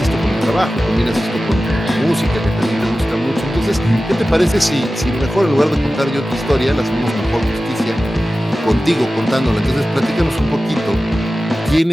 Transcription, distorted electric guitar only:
0.03 0.39 A2 loud
0.03 0.26 E3 loud
0.08 0.21 A3 loud
0.21 0.43 A3 medium
0.26 0.41 E3 medium
0.39 0.75 A2 medium
0.39 0.63 E3 medium
0.44 0.58 A3 medium
0.59 0.79 A3 medium
0.63 0.77 E3 medium
0.75 1.12 A2 loud
0.75 1.14 E3 loud
0.80 1.16 A3 loud
1.13 1.49 A2 medium
1.13 1.36 E3 medium
1.13 1.31 A3 loud
1.31 1.52 A3 medium
1.36 1.50 E3 medium
1.49 1.85 A2 medium
1.49 1.71 E3 loud
1.53 1.66 A3 loud
1.67 1.90 A3 medium
1.72 1.88 E3 medium
1.87 2.24 A2 medium
1.87 2.10 E3 medium
1.91 2.05 A3 medium
2.06 2.28 A3 medium
2.11 2.26 E3 medium
2.25 2.59 A2 medium
2.25 2.62 E3 loud
2.29 2.64 A3 loud
2.61 2.97 A2 medium
2.61 2.82 E3 medium
2.65 2.78 A3 medium
2.79 2.97 A3 medium
2.84 3.00 E3 medium
3.00 3.36 A2 loud
3.00 3.37 E3 loud
3.00 3.38 A3 medium
3.36 3.55 A2 medium
3.36 3.55 E3 medium
3.36 3.58 A3 loud
3.56 3.73 A2 medium
3.56 3.75 E3 medium
3.56 3.76 A3 medium
3.75 4.10 A2 medium
3.75 4.10 E3 loud
3.75 4.12 A3 loud
4.11 4.28 A2 medium
4.11 4.29 E3 loud
4.11 4.30 A3 loud
4.29 4.47 A2 medium
4.29 4.48 E3 medium
4.29 4.49 A3 medium
4.48 4.82 A2 medium
4.48 4.84 E3 loud
4.48 4.85 A3 loud
4.83 5.01 A2 medium
4.83 5.02 E3 medium
4.83 5.04 A3 medium
5.02 5.18 A2 medium
5.02 5.19 E3 medium
5.02 5.21 A3 medium
5.19 5.56 A2 medium
5.19 5.55 E3 loud
5.19 5.58 A3 loud
5.57 5.74 A2 medium
5.57 5.74 E3 medium
5.57 5.75 A3 loud
5.74 5.92 D3 medium
5.74 5.95 A3 loud
5.74 5.93 D4 loud
5.94 6.29 A2 medium
5.94 6.30 E3 loud
5.94 6.32 A3 loud
6.31 6.48 A2 medium
6.31 6.49 E3 medium
6.31 6.49 A3 medium
6.49 6.66 A2 medium
6.49 6.67 E3 medium
6.49 6.68 A3 loud
6.67 7.02 A2 medium
6.67 7.02 E3 loud
6.67 7.03 A3 loud
7.03 7.20 A2 medium
7.03 7.21 E3 medium
7.03 7.22 A3 loud
7.21 7.40 A2 medium
7.21 7.41 E3 medium
7.21 7.42 A3 loud
7.41 7.77 A2 loud
7.41 7.78 E3 loud
7.41 7.80 A3 loud
7.78 7.96 A2 medium
7.78 7.97 E3 medium
7.78 7.98 A3 medium
7.97 8.14 A2 medium
7.97 8.15 E3 medium
7.97 8.15 A3 loud
8.15 8.51 A2 loud
8.15 8.51 E3 medium
8.15 8.52 A3 medium
8.53 8.70 D#3 loud
8.53 8.71 A#3 loud
8.53 8.71 D#4 loud
8.70 8.88 G2 loud
8.70 8.88 D3 loud
8.70 8.89 G3 loud
8.89 9.24 A2 medium
8.89 9.25 E3 loud
8.89 9.26 A3 loud
9.25 9.43 A2 medium
9.25 9.44 E3 medium
9.25 9.46 A3 medium
9.44 9.62 A2 medium
9.44 9.63 E3 medium
9.44 9.65 A3 loud
9.63 10.00 A2 loud
9.63 10.00 E3 loud
9.63 10.02 A3 loud
10.01 10.18 A2 loud
10.01 10.18 E3 medium
10.01 10.20 A3 medium
10.19 10.37 A2 medium
10.19 10.38 E3 medium
10.19 10.39 A3 medium
10.38 10.73 A2 medium
10.38 10.74 E3 medium
10.38 10.75 A3 loud
10.74 10.91 A2 medium
10.74 10.93 E3 medium
10.74 10.94 A3 loud
10.92 11.11 A2 medium
10.92 11.12 E3 medium
10.92 11.14 A3 medium
11.12 11.49 A2 medium
11.12 11.49 E3 loud
11.12 11.50 A3 loud
11.50 11.66 A2 medium
11.50 11.66 E3 loud
11.50 11.68 A3 medium
11.67 11.78 D3 loud
11.67 11.78 A3 loud
11.67 11.78 D4 loud

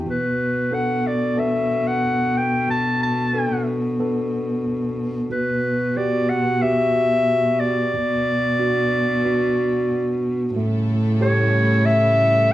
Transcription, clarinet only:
0.09 0.76 B4 medium
0.74 1.08 F#5 medium
1.07 1.40 D5 medium
1.39 1.89 E5 medium
1.87 2.38 F#5 medium
2.37 2.69 G5 medium
2.70 3.00 A5 medium
3.03 3.64 A5 medium
5.31 5.98 B4 medium
5.97 6.31 D5 medium
6.29 6.63 F#5 medium
6.62 7.61 E5 medium
7.59 10.22 D5 medium
11.22 11.87 C#5 medium
11.85 12.53 E5 loud

